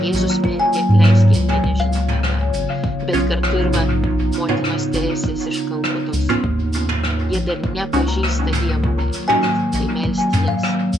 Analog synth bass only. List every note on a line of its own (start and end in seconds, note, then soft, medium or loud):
0.13 0.27 A#1 medium
0.89 1.35 G#2 medium
1.33 1.60 C#2 medium
1.64 2.51 C#2 loud
2.53 2.67 G#1 medium
3.14 4.31 B1 medium
4.93 5.07 G#1 medium
6.13 6.27 C#2 loud
6.44 7.31 D#2 loud
7.33 7.47 A#1 medium
7.93 9.11 C#2 medium
9.73 9.87 A#1 medium
10.34 10.47 F#2 loud
10.93 10.98 D#2 loud